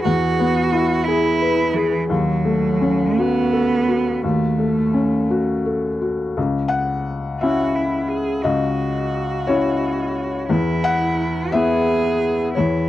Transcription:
Already playing: G#4
0.03 E2 F#4
0.39 B3
0.73 E4
1.04 E4 G#4
1.42 B4
1.74 E3 G#4
2.09 D#2 F#3
2.45 A3
2.81 C#4
3.17 B3 F#4
3.52 A4
3.88 F#4
4.22 D#2 A3
4.58 A3
4.93 C#4
5.30 F#4
5.66 A4
6.01 F#4
6.37 C#2
6.68 F#5
7.40 C#4 E4 F#4 E5
7.75 E4
8.08 G#4
8.42 C#2 F#4 D#5
9.47 C#4 E4 C#5
10.49 E2 E4
10.84 F#5
11.52 B3 E4 G#4 E5
12.55 E2 E4 C#5

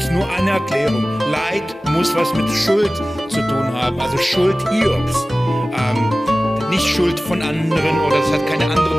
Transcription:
Already playing: C2 C3 G4
0.04 C4 E4 G4
0.20 C4 E4 G4 A#4
0.37 G2 G3 C5
0.53 C4 E4 G4
0.70 C4 E4 G4 E5
0.86 A1 A3 D5
1.03 E4 A4 C5
1.19 E4 A4 C5
1.35 E2 E3 A4
1.52 E4 A4 C5
1.69 E4 A4 C5
1.84 D2 D3 A4
2.01 C4 D4 F4
2.18 C4 D4 F4 C5
2.33 A1 A3 D5
2.49 C4 D4 F4
2.65 C4 D4 F4 E5
2.83 E2 E3 D5
2.99 D4 E4 G#4
3.15 D4 E4 G#4 D5
3.31 A1 A3 E5
3.48 E4 A4 C#5
3.65 E4 A4 C#5
3.82 F1 F3 A4
3.97 F4 A4 A#4 C5
4.15 F4 A4 C5
4.32 C2 C3 D5
4.48 F4 A4 C5
4.64 F4 A4 C5 E5
4.81 E1 E3 D5
4.97 D4 E4 G#4
5.14 D4 E4 G#4 C#5
5.29 B1 B2 B4
5.46 D4 E4 G#4
5.63 D4 E4 G#4
5.78 A1 A3 A4
5.94 D4 E4 A4 A#4
6.10 D4 E4 A4 C5
6.27 A1 A3 C#5
6.44 G4 A4 C#5
6.60 G4 A4 C#5
6.77 D2 D3 D5
6.85 D5
6.92 D4 F4 A4 D5
7.01 D5
7.08 D4 F4 A4 D5
7.17 D5
7.25 A1 A3 D5
7.32 D5
7.43 D4 F4 A4
7.59 D4 F4 A4
7.69 A4 C5
7.76 G1 G3 G4 A#4
7.91 D4 G4 A#4
8.09 D4 G4 A#4 C5
8.26 G1 D3
8.43 D4 G4 A#4
8.58 A#1 D4 G4 A#4 D5
8.75 D#2 D#3 A#4 D#5
8.91 D#4 G4 A#4

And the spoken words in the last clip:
es nur eine Erklärung. Leid muss was mit Schuld zu tun haben, also Schuld Hiobs. Ähm, nicht Schuld von anderen oder das hat keinen anderen